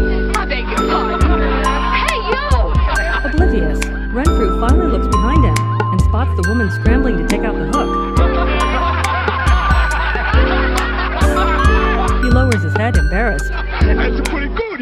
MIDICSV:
0, 0, Header, 1, 5, 480
1, 0, Start_track
1, 0, Tempo, 869565
1, 669, Time_signature, 4, 2, 24, 8
1, 8061, End_track
2, 0, Start_track
2, 0, Title_t, "Synth bell"
2, 0, Program_c, 0, 98
2, 0, Note_on_c, 0, 90, 106
2, 430, Note_on_c, 0, 88, 101
2, 454, Note_off_c, 0, 90, 0
2, 916, Note_on_c, 0, 84, 93
2, 924, Note_off_c, 0, 88, 0
2, 1636, Note_on_c, 0, 91, 110
2, 1654, Note_off_c, 0, 84, 0
2, 2355, Note_on_c, 0, 88, 109
2, 2374, Note_off_c, 0, 91, 0
2, 2834, Note_on_c, 0, 84, 92
2, 2846, Note_off_c, 0, 88, 0
2, 3556, Note_on_c, 0, 91, 98
2, 3573, Note_off_c, 0, 84, 0
2, 4273, Note_on_c, 0, 86, 95
2, 4294, Note_off_c, 0, 91, 0
2, 4750, Note_on_c, 0, 84, 89
2, 4765, Note_off_c, 0, 86, 0
2, 5230, Note_on_c, 0, 86, 91
2, 5244, Note_off_c, 0, 84, 0
2, 5360, Note_on_c, 0, 90, 98
2, 5363, Note_off_c, 0, 86, 0
2, 6057, Note_off_c, 0, 90, 0
2, 6273, Note_on_c, 0, 88, 88
2, 6396, Note_on_c, 0, 85, 70
2, 6399, Note_off_c, 0, 88, 0
2, 6429, Note_on_c, 0, 86, 96
2, 6430, Note_off_c, 0, 85, 0
2, 6750, Note_on_c, 0, 90, 96
2, 6759, Note_off_c, 0, 86, 0
2, 7148, Note_on_c, 0, 91, 96
2, 7161, Note_off_c, 0, 90, 0
2, 7846, Note_off_c, 0, 91, 0
2, 8061, End_track
3, 0, Start_track
3, 0, Title_t, "Felt piano"
3, 0, Program_c, 1, 0
3, 0, Control_c, 1, 64, 127
3, 0, Note_on_c, 1, 55, 63
3, 0, Note_on_c, 1, 59, 59
3, 0, Note_on_c, 1, 62, 58
3, 0, Note_on_c, 1, 66, 62
3, 0, Note_on_c, 1, 69, 69
3, 384, Note_off_c, 1, 55, 0
3, 386, Note_off_c, 1, 59, 0
3, 387, Note_off_c, 1, 62, 0
3, 389, Note_off_c, 1, 66, 0
3, 391, Note_off_c, 1, 69, 0
3, 427, Note_on_c, 1, 55, 74
3, 430, Note_on_c, 1, 59, 69
3, 434, Note_on_c, 1, 62, 70
3, 437, Note_on_c, 1, 66, 64
3, 440, Note_on_c, 1, 69, 78
3, 645, Note_off_c, 1, 55, 0
3, 647, Note_off_c, 1, 59, 0
3, 649, Note_off_c, 1, 62, 0
3, 651, Note_off_c, 1, 66, 0
3, 652, Note_off_c, 1, 69, 0
3, 666, Note_on_c, 1, 55, 77
3, 671, Note_on_c, 1, 60, 72
3, 674, Note_on_c, 1, 62, 65
3, 677, Control_c, 1, 64, 0
3, 677, Note_on_c, 1, 64, 69
3, 681, Note_on_c, 1, 67, 69
3, 714, Note_off_c, 1, 67, 0
3, 716, Note_on_c, 1, 69, 86
3, 771, Control_c, 1, 64, 127
3, 1538, Note_off_c, 1, 55, 0
3, 1540, Note_off_c, 1, 60, 0
3, 1542, Note_off_c, 1, 62, 0
3, 1543, Note_off_c, 1, 64, 0
3, 1563, Note_off_c, 1, 69, 0
3, 1869, Note_on_c, 1, 55, 65
3, 1872, Note_on_c, 1, 60, 59
3, 1875, Note_on_c, 1, 62, 59
3, 1879, Note_on_c, 1, 64, 63
3, 1882, Note_on_c, 1, 69, 71
3, 2304, Note_off_c, 1, 55, 0
3, 2306, Note_off_c, 1, 60, 0
3, 2307, Note_off_c, 1, 62, 0
3, 2309, Note_off_c, 1, 64, 0
3, 2311, Note_off_c, 1, 69, 0
3, 2349, Note_on_c, 1, 55, 73
3, 2351, Note_on_c, 1, 60, 63
3, 2355, Note_on_c, 1, 62, 68
3, 2359, Note_on_c, 1, 64, 68
3, 2362, Note_on_c, 1, 69, 79
3, 2566, Note_off_c, 1, 55, 0
3, 2568, Note_off_c, 1, 60, 0
3, 2569, Note_off_c, 1, 62, 0
3, 2571, Note_off_c, 1, 64, 0
3, 2573, Note_off_c, 1, 69, 0
3, 2589, Note_on_c, 1, 55, 77
3, 2592, Note_on_c, 1, 59, 70
3, 2595, Note_on_c, 1, 60, 70
3, 2596, Control_c, 1, 64, 0
3, 2598, Note_on_c, 1, 64, 68
3, 2602, Note_on_c, 1, 69, 82
3, 2682, Control_c, 1, 64, 127
3, 3459, Note_off_c, 1, 55, 0
3, 3461, Note_off_c, 1, 59, 0
3, 3462, Note_off_c, 1, 60, 0
3, 3464, Note_off_c, 1, 64, 0
3, 3466, Note_off_c, 1, 69, 0
3, 3786, Note_on_c, 1, 55, 66
3, 3789, Note_on_c, 1, 59, 64
3, 3793, Note_on_c, 1, 60, 63
3, 3797, Note_on_c, 1, 64, 61
3, 3799, Note_on_c, 1, 69, 74
3, 4018, Note_off_c, 1, 55, 0
3, 4026, Note_on_c, 1, 55, 84
3, 4029, Note_off_c, 1, 59, 0
3, 4030, Note_on_c, 1, 61, 77
3, 4031, Note_off_c, 1, 60, 0
3, 4032, Note_on_c, 1, 63, 71
3, 4033, Note_off_c, 1, 64, 0
3, 4034, Note_off_c, 1, 69, 0
3, 4036, Note_on_c, 1, 65, 75
3, 4037, Control_c, 1, 64, 0
3, 4039, Note_on_c, 1, 70, 88
3, 4138, Control_c, 1, 64, 127
3, 4245, Note_off_c, 1, 55, 0
3, 4247, Note_off_c, 1, 61, 0
3, 4248, Note_off_c, 1, 63, 0
3, 4250, Note_off_c, 1, 65, 0
3, 4252, Note_off_c, 1, 70, 0
3, 4269, Note_on_c, 1, 55, 73
3, 4272, Note_on_c, 1, 61, 64
3, 4276, Note_on_c, 1, 63, 67
3, 4279, Note_on_c, 1, 65, 68
3, 4283, Note_on_c, 1, 70, 80
3, 4487, Note_off_c, 1, 55, 0
3, 4488, Note_off_c, 1, 61, 0
3, 4490, Note_off_c, 1, 63, 0
3, 4492, Note_off_c, 1, 65, 0
3, 4493, Note_off_c, 1, 70, 0
3, 4507, Note_on_c, 1, 57, 80
3, 4511, Note_on_c, 1, 60, 65
3, 4514, Note_on_c, 1, 62, 69
3, 4515, Control_c, 1, 64, 0
3, 4517, Note_on_c, 1, 66, 74
3, 4521, Note_on_c, 1, 72, 82
3, 4623, Control_c, 1, 64, 127
3, 5378, Note_off_c, 1, 57, 0
3, 5380, Note_off_c, 1, 60, 0
3, 5382, Note_off_c, 1, 62, 0
3, 5383, Note_off_c, 1, 66, 0
3, 5385, Note_off_c, 1, 72, 0
3, 5708, Note_on_c, 1, 57, 63
3, 5712, Note_on_c, 1, 60, 61
3, 5715, Note_on_c, 1, 62, 62
3, 5719, Note_on_c, 1, 64, 48
3, 5722, Note_on_c, 1, 72, 73
3, 5753, Note_off_c, 1, 64, 0
3, 5754, Note_on_c, 1, 66, 61
3, 6143, Note_off_c, 1, 57, 0
3, 6146, Note_off_c, 1, 60, 0
3, 6147, Note_off_c, 1, 62, 0
3, 6151, Note_off_c, 1, 72, 0
3, 6167, Note_off_c, 1, 66, 0
3, 6188, Note_on_c, 1, 57, 70
3, 6192, Note_on_c, 1, 60, 64
3, 6194, Note_on_c, 1, 62, 65
3, 6199, Note_on_c, 1, 66, 66
3, 6202, Note_on_c, 1, 74, 83
3, 6406, Note_off_c, 1, 57, 0
3, 6408, Note_off_c, 1, 60, 0
3, 6409, Note_off_c, 1, 62, 0
3, 6411, Note_off_c, 1, 66, 0
3, 6413, Note_off_c, 1, 74, 0
3, 6428, Note_on_c, 1, 55, 75
3, 6432, Note_on_c, 1, 59, 66
3, 6435, Note_on_c, 1, 62, 68
3, 6437, Control_c, 1, 64, 0
3, 6439, Note_on_c, 1, 66, 68
3, 6442, Note_on_c, 1, 69, 83
3, 6528, Control_c, 1, 64, 127
3, 7299, Note_off_c, 1, 55, 0
3, 7301, Note_off_c, 1, 59, 0
3, 7302, Note_off_c, 1, 62, 0
3, 7304, Note_off_c, 1, 66, 0
3, 7306, Note_off_c, 1, 69, 0
3, 7626, Note_on_c, 1, 55, 64
3, 7629, Note_on_c, 1, 57, 47
3, 7632, Note_on_c, 1, 62, 59
3, 7636, Note_on_c, 1, 66, 61
3, 7639, Note_on_c, 1, 69, 71
3, 7664, Note_on_c, 1, 59, 63
3, 7668, Note_off_c, 1, 57, 0
3, 8061, Note_off_c, 1, 55, 0
3, 8061, Note_off_c, 1, 59, 0
3, 8061, Note_off_c, 1, 62, 0
3, 8061, Note_off_c, 1, 66, 0
3, 8061, Note_off_c, 1, 69, 0
3, 8061, End_track
4, 0, Start_track
4, 0, Title_t, "808-style bass"
4, 0, Program_c, 2, 38
4, 0, Note_on_c, 2, 31, 98
4, 646, Note_off_c, 2, 31, 0
4, 670, Note_on_c, 2, 31, 105
4, 1367, Note_off_c, 2, 31, 0
4, 1387, Note_on_c, 2, 31, 110
4, 1849, Note_off_c, 2, 31, 0
4, 1867, Note_on_c, 2, 31, 103
4, 2329, Note_off_c, 2, 31, 0
4, 2352, Note_on_c, 2, 31, 103
4, 2581, Note_off_c, 2, 31, 0
4, 2590, Note_on_c, 2, 33, 114
4, 2820, Note_off_c, 2, 33, 0
4, 2830, Note_on_c, 2, 33, 102
4, 2954, Note_off_c, 2, 33, 0
4, 2960, Note_on_c, 2, 45, 102
4, 3295, Note_off_c, 2, 45, 0
4, 3307, Note_on_c, 2, 40, 105
4, 3681, Note_on_c, 2, 45, 99
4, 3689, Note_off_c, 2, 40, 0
4, 3785, Note_off_c, 2, 45, 0
4, 3787, Note_on_c, 2, 27, 105
4, 4162, Note_on_c, 2, 31, 101
4, 4170, Note_off_c, 2, 27, 0
4, 4493, Note_off_c, 2, 31, 0
4, 4510, Note_on_c, 2, 33, 103
4, 4882, Note_on_c, 2, 40, 105
4, 4890, Note_off_c, 2, 33, 0
4, 5213, Note_off_c, 2, 40, 0
4, 5227, Note_on_c, 2, 33, 103
4, 5689, Note_off_c, 2, 33, 0
4, 5707, Note_on_c, 2, 33, 103
4, 6169, Note_off_c, 2, 33, 0
4, 6192, Note_on_c, 2, 33, 104
4, 6421, Note_off_c, 2, 33, 0
4, 6430, Note_on_c, 2, 31, 108
4, 6660, Note_off_c, 2, 31, 0
4, 6670, Note_on_c, 2, 31, 104
4, 6794, Note_off_c, 2, 31, 0
4, 6799, Note_on_c, 2, 43, 99
4, 7135, Note_off_c, 2, 43, 0
4, 7145, Note_on_c, 2, 31, 103
4, 7608, Note_off_c, 2, 31, 0
4, 7626, Note_on_c, 2, 31, 99
4, 8061, Note_off_c, 2, 31, 0
4, 8061, End_track
5, 0, Start_track
5, 0, Title_t, "Drums"
5, 187, Note_on_c, 9, 42, 74
5, 191, Note_on_c, 9, 26, 115
5, 243, Note_off_c, 9, 42, 0
5, 246, Note_off_c, 9, 26, 0
5, 427, Note_on_c, 9, 42, 69
5, 483, Note_off_c, 9, 42, 0
5, 667, Note_on_c, 9, 42, 61
5, 668, Note_on_c, 9, 36, 111
5, 723, Note_off_c, 9, 42, 0
5, 724, Note_off_c, 9, 36, 0
5, 907, Note_on_c, 9, 42, 58
5, 962, Note_off_c, 9, 42, 0
5, 1150, Note_on_c, 9, 42, 79
5, 1152, Note_on_c, 9, 26, 114
5, 1205, Note_off_c, 9, 42, 0
5, 1208, Note_off_c, 9, 26, 0
5, 1282, Note_on_c, 9, 37, 110
5, 1337, Note_off_c, 9, 37, 0
5, 1385, Note_on_c, 9, 36, 99
5, 1390, Note_on_c, 9, 42, 72
5, 1441, Note_off_c, 9, 36, 0
5, 1445, Note_off_c, 9, 42, 0
5, 1519, Note_on_c, 9, 36, 92
5, 1574, Note_off_c, 9, 36, 0
5, 1631, Note_on_c, 9, 42, 71
5, 1686, Note_off_c, 9, 42, 0
5, 1865, Note_on_c, 9, 36, 96
5, 1921, Note_off_c, 9, 36, 0
5, 2108, Note_on_c, 9, 42, 69
5, 2111, Note_on_c, 9, 26, 123
5, 2163, Note_off_c, 9, 42, 0
5, 2166, Note_off_c, 9, 26, 0
5, 2347, Note_on_c, 9, 42, 76
5, 2350, Note_on_c, 9, 36, 86
5, 2402, Note_off_c, 9, 42, 0
5, 2405, Note_off_c, 9, 36, 0
5, 2588, Note_on_c, 9, 42, 63
5, 2589, Note_on_c, 9, 36, 109
5, 2643, Note_off_c, 9, 42, 0
5, 2644, Note_off_c, 9, 36, 0
5, 2829, Note_on_c, 9, 42, 63
5, 2884, Note_off_c, 9, 42, 0
5, 2958, Note_on_c, 9, 36, 103
5, 3013, Note_off_c, 9, 36, 0
5, 3069, Note_on_c, 9, 42, 80
5, 3072, Note_on_c, 9, 26, 112
5, 3125, Note_off_c, 9, 42, 0
5, 3127, Note_off_c, 9, 26, 0
5, 3201, Note_on_c, 9, 37, 111
5, 3257, Note_off_c, 9, 37, 0
5, 3305, Note_on_c, 9, 36, 96
5, 3310, Note_on_c, 9, 42, 74
5, 3360, Note_off_c, 9, 36, 0
5, 3365, Note_off_c, 9, 42, 0
5, 3551, Note_on_c, 9, 42, 68
5, 3606, Note_off_c, 9, 42, 0
5, 3785, Note_on_c, 9, 36, 97
5, 3840, Note_off_c, 9, 36, 0
5, 4028, Note_on_c, 9, 42, 71
5, 4031, Note_on_c, 9, 26, 123
5, 4083, Note_off_c, 9, 42, 0
5, 4087, Note_off_c, 9, 26, 0
5, 4268, Note_on_c, 9, 42, 73
5, 4323, Note_off_c, 9, 42, 0
5, 4509, Note_on_c, 9, 36, 109
5, 4509, Note_on_c, 9, 42, 61
5, 4564, Note_off_c, 9, 36, 0
5, 4564, Note_off_c, 9, 42, 0
5, 4748, Note_on_c, 9, 42, 60
5, 4803, Note_off_c, 9, 42, 0
5, 4990, Note_on_c, 9, 42, 79
5, 4993, Note_on_c, 9, 26, 110
5, 5046, Note_off_c, 9, 42, 0
5, 5048, Note_off_c, 9, 26, 0
5, 5122, Note_on_c, 9, 37, 113
5, 5177, Note_off_c, 9, 37, 0
5, 5225, Note_on_c, 9, 36, 98
5, 5231, Note_on_c, 9, 42, 72
5, 5280, Note_off_c, 9, 36, 0
5, 5286, Note_off_c, 9, 42, 0
5, 5358, Note_on_c, 9, 36, 90
5, 5413, Note_off_c, 9, 36, 0
5, 5471, Note_on_c, 9, 42, 69
5, 5526, Note_off_c, 9, 42, 0
5, 5604, Note_on_c, 9, 37, 69
5, 5659, Note_off_c, 9, 37, 0
5, 5706, Note_on_c, 9, 36, 94
5, 5761, Note_off_c, 9, 36, 0
5, 5948, Note_on_c, 9, 42, 69
5, 5951, Note_on_c, 9, 26, 115
5, 6003, Note_off_c, 9, 42, 0
5, 6006, Note_off_c, 9, 26, 0
5, 6188, Note_on_c, 9, 46, 80
5, 6190, Note_on_c, 9, 36, 84
5, 6243, Note_off_c, 9, 46, 0
5, 6245, Note_off_c, 9, 36, 0
5, 6428, Note_on_c, 9, 36, 117
5, 6428, Note_on_c, 9, 42, 58
5, 6484, Note_off_c, 9, 36, 0
5, 6484, Note_off_c, 9, 42, 0
5, 6668, Note_on_c, 9, 42, 61
5, 6723, Note_off_c, 9, 42, 0
5, 6797, Note_on_c, 9, 36, 98
5, 6853, Note_off_c, 9, 36, 0
5, 6910, Note_on_c, 9, 42, 77
5, 6912, Note_on_c, 9, 26, 117
5, 6965, Note_off_c, 9, 42, 0
5, 6968, Note_off_c, 9, 26, 0
5, 7041, Note_on_c, 9, 37, 102
5, 7096, Note_off_c, 9, 37, 0
5, 7144, Note_on_c, 9, 36, 93
5, 7150, Note_on_c, 9, 42, 74
5, 7200, Note_off_c, 9, 36, 0
5, 7205, Note_off_c, 9, 42, 0
5, 7390, Note_on_c, 9, 42, 66
5, 7445, Note_off_c, 9, 42, 0
5, 7625, Note_on_c, 9, 36, 103
5, 7680, Note_off_c, 9, 36, 0
5, 7867, Note_on_c, 9, 42, 74
5, 7870, Note_on_c, 9, 26, 118
5, 7922, Note_off_c, 9, 42, 0
5, 7926, Note_off_c, 9, 26, 0
5, 8061, End_track
0, 0, End_of_file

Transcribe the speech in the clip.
I beg your pardon. Hey, you! Oblivious, Renfrew finally looks behind him and spots the woman scrambling to take out the hook. He lowers his head, embarrassed. That's pretty good.